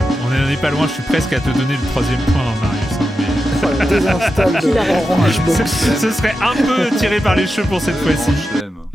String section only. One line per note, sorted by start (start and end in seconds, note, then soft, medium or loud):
0.00 1.16 A3 medium
0.00 1.14 B3 medium
0.00 1.16 D4 medium
0.00 4.05 F#4 medium
1.19 4.07 A#3 medium
1.19 4.07 C#4 medium
1.19 4.07 D#4 medium
4.10 8.61 G#3 medium
4.10 8.61 B3 medium
4.10 6.98 D#4 medium
4.10 6.97 F#4 medium
7.01 8.61 C#4 medium
7.01 8.61 E4 loud